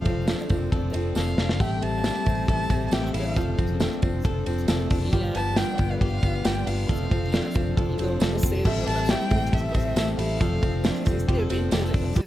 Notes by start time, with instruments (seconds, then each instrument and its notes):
Already playing: analog synth pad F3 D4 A4, clean electric guitar F3 A4, violin F5
0.05 fingered electric bass F1, clean electric guitar C4, steel-string acoustic guitar C4 F4 A4 D5, kick, ride, tambourine
0.27 steel-string acoustic guitar F3 A3 C4 F4 A4 D5, clean electric guitar D4, snare, ride, tambourine
0.49 fingered electric bass F1, clean electric guitar C4, steel-string acoustic guitar C4 F4 A4 D5, kick, ride, tambourine
0.72 fingered electric bass F1, steel-string acoustic guitar C4 F4 A4 D5, clean electric guitar A4, kick, ride
0.93 fingered electric bass F1, clean electric guitar C4, steel-string acoustic guitar C4 F4 A4 D5, ride, tambourine
1.15 fingered electric bass F1, steel-string acoustic guitar F3 A3 C4 F4 A4 D5, clean electric guitar A4, violin F5, snare, tambourine
1.37 fingered electric bass F1, steel-string acoustic guitar C4 F4 A4 D5, clean electric guitar D4, snare, tambourine
1.49 snare
1.59 fingered electric bass A1, clean electric guitar G3 A4, steel-string acoustic guitar A3 C4 G4 A4 E5, analog synth pad A3 C4 G4, violin G5, kick, tambourine, splash
1.81 fingered electric bass A1, clean electric guitar C4, steel-string acoustic guitar G4 A4 E5, violin A5, ride, tambourine
2.04 steel-string acoustic guitar A3 C4 G4 A4 E5, clean electric guitar D4, snare, ride, tambourine
2.15 clean electric guitar E4
2.25 fingered electric bass A1, clean electric guitar C4, steel-string acoustic guitar G4 A4 E5, kick, ride, tambourine
2.47 fingered electric bass A1, steel-string acoustic guitar C4 G4 A4 E5, clean electric guitar A4, violin A5, kick, ride, tambourine
2.69 fingered electric bass A1, clean electric guitar C4, steel-string acoustic guitar G4 A4 E5, kick, ride, tambourine
2.86 violin A5
2.91 fingered electric bass A1, steel-string acoustic guitar A3 C4 G4 A4 E5, clean electric guitar G4, violin G5, snare, ride, tambourine
3.03 clean electric guitar A4
3.13 fingered electric bass A1, clean electric guitar E4, steel-string acoustic guitar G4 A4 E5, violin F5, open hi-hat, ride, tambourine
3.35 steel-string acoustic guitar F3 A3 C4 F4 A4 D5, clean electric guitar F3 A4, analog synth pad F3 D4 A4, kick, hi-hat pedal, ride, tambourine
3.58 fingered electric bass F1, clean electric guitar C4, steel-string acoustic guitar C4 F4 A4 D5, kick, ride, tambourine
3.80 steel-string acoustic guitar F3 A3 C4 F4 A4 D5, clean electric guitar D4, snare, ride, tambourine
4.02 fingered electric bass F1, clean electric guitar C4, steel-string acoustic guitar C4 F4 A4 D5, kick, ride, tambourine
4.24 fingered electric bass F1, steel-string acoustic guitar C4 F4 A4 D5, clean electric guitar A4, kick, ride, tambourine
4.45 fingered electric bass F1, clean electric guitar C4, steel-string acoustic guitar C4 F4 A4 D5, ride, tambourine
4.68 fingered electric bass F1, steel-string acoustic guitar F3 A3 C4 F4 A4 D5, clean electric guitar A4, snare, ride, tambourine
4.89 fingered electric bass F1, steel-string acoustic guitar C4 F4 A4 D5, clean electric guitar D4, kick, open hi-hat, ride, tambourine
5.12 fingered electric bass G1, clean electric guitar F3 G4, analog synth pad G3 F4 B4, steel-string acoustic guitar G3 D4 F4 B4 D5, kick, hi-hat pedal, ride, tambourine
5.34 fingered electric bass G1, clean electric guitar B3, steel-string acoustic guitar F4 B4 D5, violin A5, ride, tambourine
5.56 steel-string acoustic guitar G3 D4 F4 B4 D5, clean electric guitar D4, violin G5, snare, ride, tambourine
5.78 fingered electric bass G1, clean electric guitar B3, steel-string acoustic guitar F4 B4 D5, kick, ride, tambourine
5.90 violin F5
6.00 fingered electric bass G1, steel-string acoustic guitar D4 F4 B4 D5, clean electric guitar G4, violin F5, kick, ride
6.22 fingered electric bass G1, clean electric guitar B3, steel-string acoustic guitar F4 B4 D5, kick, ride, tambourine
6.44 fingered electric bass G1, steel-string acoustic guitar G3 D4 F4 B4 D5, clean electric guitar G4, violin G5, snare, ride, tambourine
6.66 fingered electric bass G1, clean electric guitar D4, steel-string acoustic guitar F4 B4 D5, violin F5, open hi-hat, ride, tambourine
6.89 fingered electric bass F1, steel-string acoustic guitar F3 A3 C4 F4 A4 D5, clean electric guitar F3 A4, analog synth pad F3 D4 A4, kick, hi-hat pedal, ride, tambourine
7.11 fingered electric bass F1, clean electric guitar C4, steel-string acoustic guitar C4 F4 A4 D5, kick, ride, tambourine
7.32 steel-string acoustic guitar F3 A3 C4 F4 A4 D5, clean electric guitar D4, snare, ride, tambourine
7.54 fingered electric bass F1, clean electric guitar C4, steel-string acoustic guitar C4 F4 A4 D5, kick, ride, tambourine
7.76 fingered electric bass F1, steel-string acoustic guitar C4 F4 A4 D5, clean electric guitar A4, kick, ride
7.98 fingered electric bass F1, clean electric guitar C4, steel-string acoustic guitar C4 F4 A4 D5, ride, tambourine
8.20 fingered electric bass F1, steel-string acoustic guitar F3 A3 C4 F4 A4 D5, clean electric guitar A4, snare, ride, tambourine
8.43 fingered electric bass F1, clean electric guitar C4, steel-string acoustic guitar C4 F4 A4 D5, kick, ride, tambourine
8.55 clean electric guitar D4
8.64 fingered electric bass A1, clean electric guitar G3 A4, steel-string acoustic guitar A3 C4 G4 A4 E5, analog synth pad A3 C4 G4, kick, crash, tambourine
8.86 fingered electric bass A1, clean electric guitar C4, steel-string acoustic guitar G4 A4 E5, violin A5, ride, tambourine
9.08 steel-string acoustic guitar A3 C4 G4 A4 E5, clean electric guitar E4, violin G5, snare, ride, tambourine
9.29 fingered electric bass A1, clean electric guitar C4, steel-string acoustic guitar G4 A4 E5, kick, ride, tambourine
9.52 fingered electric bass A1, steel-string acoustic guitar C4 G4 A4 E5, clean electric guitar A4, violin E5, kick, ride, tambourine
9.74 fingered electric bass A1, clean electric guitar C4, steel-string acoustic guitar G4 A4 E5, kick, ride, tambourine
9.96 fingered electric bass A1, steel-string acoustic guitar A3 C4 G4 A4 E5, clean electric guitar A4, violin E5, snare, ride, tambourine
10.18 fingered electric bass A1, clean electric guitar E4, steel-string acoustic guitar G4 A4 E5, violin F5, open hi-hat, ride, tambourine
10.40 fingered electric bass F1, clean electric guitar F3 A4, steel-string acoustic guitar F3 A3 C4 F4 A4 D5, analog synth pad F3 D4 A4, kick, hi-hat pedal, ride, tambourine
10.62 fingered electric bass F1, clean electric guitar C4, steel-string acoustic guitar C4 F4 A4 D5, kick, ride, tambourine
10.84 steel-string acoustic guitar F3 A3 C4 F4 A4 D5, clean electric guitar D4, snare, ride, tambourine
11.05 fingered electric bass F1, clean electric guitar C4, steel-string acoustic guitar C4 F4 A4 D5, kick, ride, tambourine
11.27 fingered electric bass F1, steel-string acoustic guitar C4 F4 A4 D5, clean electric guitar G4, kick, ride
11.39 clean electric guitar A4
11.49 fingered electric bass F1, clean electric guitar C4, steel-string acoustic guitar C4 F4 A4 D5, ride, tambourine
11.71 fingered electric bass F1, steel-string acoustic guitar F3 A3 C4 F4 A4 D5, clean electric guitar G4, snare, ride, tambourine
11.83 clean electric guitar A4
11.93 fingered electric bass F1, steel-string acoustic guitar C4 F4 A4 D5, clean electric guitar D4, kick, open hi-hat, ride, tambourine
12.15 fingered electric bass G1, clean electric guitar F3 G4, steel-string acoustic guitar G3 D4 F4 B4 D5, analog synth pad G3 F4 B4, kick, hi-hat pedal, ride, tambourine